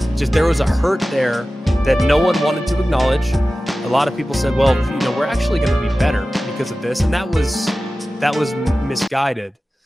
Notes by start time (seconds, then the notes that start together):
Already playing: C#3 F3 G#3 A#3 C4
0.00 A#1, shaker
0.33 C#4 F4 G#4, kick, closed hi-hat
0.55 snare
0.65 C#3 F3 G#3 A#3 C4, kick, shaker
1.00 snare, clap, closed hi-hat
1.33 closed hi-hat, shaker
1.65 G1 A#2 F3 G3 A3 D5, kick, closed hi-hat
1.69 D4
2.00 D4 F4 A4, kick, shaker
2.19 A#2 F3 G3 A3 D4
2.34 snare, clap, closed hi-hat
2.67 A#1, shaker
3.00 D4 F4 A4, closed hi-hat
3.32 A#2 F3 G3 A3 D4, kick, shaker
3.66 snare, clap, closed hi-hat
4.00 closed hi-hat, shaker
4.31 A#1 C#3 F3 G#3 A#3 C4 C5, closed hi-hat
4.66 C#4 F4 G#4, kick, shaker
4.87 C3 C#3 F3 G#3 A#3
5.00 C#5, snare, clap, closed hi-hat
5.34 A#1 D5, shaker
5.66 C#3 F4 G#4, kick, closed hi-hat
5.88 snare
5.99 C#3 F3 G#3 A#3 C4 C5, kick, shaker
6.33 snare, clap, closed hi-hat
6.66 closed hi-hat, shaker
7.00 A#2 F3 G3 A3 D4, kick, closed hi-hat
7.33 D4 F4 A4, kick, shaker
7.52 A#2 F3 G3 A3 D4
7.67 snare, clap, closed hi-hat
8.00 shaker
8.33 D4 F4 A4, closed hi-hat
8.65 A#2 F3 G3 A3 D4, kick, shaker
9.00 snare, clap, closed hi-hat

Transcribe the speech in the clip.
Just there was a hurt there that no one wanted to acknowledge. A lot of people said, "Well, you know, we're actually going to be better because of this," and that was that was misguided.